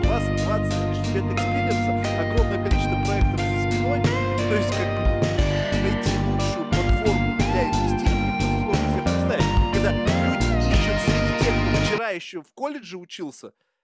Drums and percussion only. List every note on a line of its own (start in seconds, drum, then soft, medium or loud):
0.04 kick medium
0.04 closed hi-hat medium
0.37 closed hi-hat soft
0.71 closed hi-hat medium
1.04 closed hi-hat soft
1.37 cross-stick medium
1.37 closed hi-hat medium
1.71 closed hi-hat soft
2.04 closed hi-hat medium
2.37 kick medium
2.37 closed hi-hat medium
2.71 kick medium
2.71 closed hi-hat medium
3.05 closed hi-hat medium
3.21 kick medium
3.38 closed hi-hat medium
3.71 closed hi-hat soft
4.04 snare medium
4.04 closed hi-hat medium
4.38 closed hi-hat soft
4.72 closed hi-hat medium
5.05 kick soft
5.22 snare medium
5.39 kick medium
5.39 snare soft
5.39 crash medium
5.72 closed hi-hat medium
6.06 snare soft
6.06 closed hi-hat medium
6.40 closed hi-hat medium
6.73 snare soft
6.73 closed hi-hat medium
6.89 kick medium
7.06 closed hi-hat medium
7.40 snare medium
7.40 closed hi-hat medium
7.73 closed hi-hat medium
8.06 kick medium
8.06 snare medium
8.06 closed hi-hat medium
8.40 closed hi-hat medium
8.74 snare medium
8.74 closed hi-hat medium
9.07 closed hi-hat medium
9.40 snare medium
9.40 closed hi-hat medium
9.57 kick medium
9.74 closed hi-hat medium
10.07 snare medium
10.07 closed hi-hat medium
10.41 closed hi-hat medium
10.74 kick loud
10.74 snare medium
10.74 closed hi-hat medium
11.08 snare medium
11.08 closed hi-hat medium
11.41 snare medium
11.41 closed hi-hat medium
11.74 snare medium
11.74 closed hi-hat medium